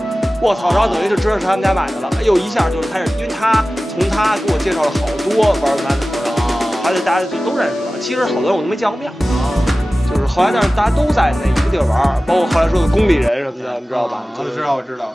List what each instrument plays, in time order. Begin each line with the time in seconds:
Already playing: string machine D3 F#3 A3 B3 F#4, grand piano A3 B3 D4 F#4, riser
0.00 soft synth lead E5
0.11 closed hi-hat, shaker
0.23 kick, snare, closed hi-hat, shaker
0.35 closed hi-hat, shaker
0.46 soft synth lead D5, shaker
0.58 closed hi-hat, shaker
0.70 grand piano A3 B3 D4 A4, soft synth lead D5, kick, snare, closed hi-hat, shaker
0.82 closed hi-hat, shaker
0.94 snare, shaker
1.06 closed hi-hat, shaker
1.17 soft synth lead B4, kick, snare, closed hi-hat, shaker
1.29 closed hi-hat, shaker
1.41 snare, shaker
1.53 closed hi-hat, shaker
1.64 string machine E3 G#3 E4, grand piano G#3 B3 D4 E4, soft synth lead C#5, kick, snare, closed hi-hat, shaker
1.77 closed hi-hat, shaker
1.88 soft synth lead C#5, snare, open hi-hat, shaker
2.00 closed hi-hat, shaker
2.12 kick, snare, closed hi-hat, tambourine, shaker
2.24 closed hi-hat, shaker
2.35 soft synth lead B4, snare, open hi-hat, shaker
2.47 closed hi-hat, shaker
2.59 grand piano G#3 B3 D4 F#4, soft synth lead B4, kick, snare, closed hi-hat, shaker
2.71 closed hi-hat, shaker
2.83 snare, open hi-hat, shaker
2.95 closed hi-hat, shaker
3.06 soft synth lead D5, kick, snare, closed hi-hat, tambourine, shaker
3.18 closed hi-hat, shaker
3.30 snare, open hi-hat, shaker
3.42 closed hi-hat, shaker
3.53 grand piano G#3 B3 D4 E4, soft synth lead E5, kick, snare, closed hi-hat, shaker
3.66 closed hi-hat, shaker
3.77 soft synth lead E5, snare, open hi-hat, shaker
3.89 closed hi-hat, shaker
4.01 kick, snare, closed hi-hat, tambourine, shaker
4.13 snare, closed hi-hat, shaker
4.24 soft synth lead D5, snare, open hi-hat, shaker
4.36 snare, closed hi-hat, shaker
4.48 grand piano G#3 B3 D4 E4, soft synth lead D5, kick, snare, closed hi-hat, shaker
4.60 snare, closed hi-hat, shaker
4.72 snare, open hi-hat, shaker
4.83 snare, closed hi-hat, shaker
4.95 soft synth lead D5, kick, snare, closed hi-hat, tambourine, shaker
5.07 snare, closed hi-hat, shaker
5.19 snare, open hi-hat, shaker
5.31 snare, closed hi-hat, shaker
5.42 grand piano G#3 B3 D4 E4, soft synth lead E5, kick, snare, closed hi-hat, shaker
5.54 snare, closed hi-hat, shaker
5.66 soft synth lead E5, snare, open hi-hat, shaker
5.78 snare, closed hi-hat, shaker
5.90 kick, snare, closed hi-hat, tambourine, shaker
6.02 snare, closed hi-hat, shaker
6.13 soft synth lead D5, snare, open hi-hat, shaker
6.25 snare, closed hi-hat, shaker
6.37 grand piano G#3 B3 D4 E4, soft synth lead D5, kick, snare, closed hi-hat, shaker
6.49 snare, closed hi-hat, shaker
6.61 snare, open hi-hat, shaker
6.73 snare, closed hi-hat, shaker
6.84 soft synth lead C#5, snare, closed hi-hat, tambourine, shaker
6.96 snare, closed hi-hat, shaker
7.08 open hi-hat, shaker
7.20 closed hi-hat, shaker
7.31 grand piano G#3 B3 D4 E4, soft synth lead D5
7.55 soft synth lead D5
8.02 soft synth lead B4
8.26 grand piano G#3 B3 D4 F#4, soft synth lead B4
9.20 fm bass B1, string machine D3 F#3 A3 B3 F#4, grand piano F#3 A3 B3 D4 F#4, supersaw synth B3 B4, kick, closed hi-hat, crash, downlifter, shaker
9.33 shaker
9.44 supersaw synth D4 D5, open hi-hat, shaker
9.56 fm bass A1, shaker
9.67 fm bass B1, supersaw synth F#4 F#5, kick, snare, clap, closed hi-hat, tambourine, shaker
9.80 shaker
9.92 fm bass B1, open hi-hat, shaker
10.03 supersaw synth D4 D5, shaker
10.15 fm bass B1, kick, closed hi-hat, shaker
10.27 shaker
10.39 grand piano F#3 A3 B3 D4 F#4, supersaw synth F#4 F#5, open hi-hat, shaker
10.51 shaker
10.62 fm bass A1, kick, snare, clap, closed hi-hat, tambourine, shaker
10.74 shaker
10.86 fm bass A#1, supersaw synth E4 E5, open hi-hat, shaker
10.98 shaker
11.09 fm bass B1, grand piano F#3 A3 B3 D4 F#4, supersaw synth D4 D5, kick, closed hi-hat, shaker
11.22 shaker
11.33 supersaw synth D4 D5, open hi-hat, shaker
11.45 fm bass B1, shaker
11.56 fm bass B1, supersaw synth E4 E5, kick, snare, clap, closed hi-hat, tambourine, shaker
11.69 shaker
11.81 fm bass D2, open hi-hat, shaker
11.92 supersaw synth F#4 F#5, shaker
12.04 fm bass B1, kick, closed hi-hat, shaker
12.16 shaker
12.27 grand piano F#3 A3 B3 D4 F#4, supersaw synth B3 B4, open hi-hat, shaker
12.40 shaker
12.51 supersaw synth D4 D5, kick, snare, clap, closed hi-hat, tambourine, shaker
12.63 fm bass A1, shaker
12.75 fm bass A1, supersaw synth D4 D5, open hi-hat, shaker
12.87 fm bass A#1, shaker
12.98 fm bass B1, grand piano F#3 A3 B3 D4 A4, supersaw synth B3 B4, string machine E4, kick, closed hi-hat, shaker
13.11 shaker
13.22 supersaw synth D4 D5, open hi-hat, shaker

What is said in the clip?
我操！然后等于就知道是他们家买的了。哎呦，一下就开始，因为他从他给我介绍了好多玩文玩的朋友，啊，他就大家就都认识了。其实好多人我都没见过面，啊，就是后来但是大家都在那一个地儿玩儿，包括后来说的宫里人什么的，你知道吧我知道，我知道。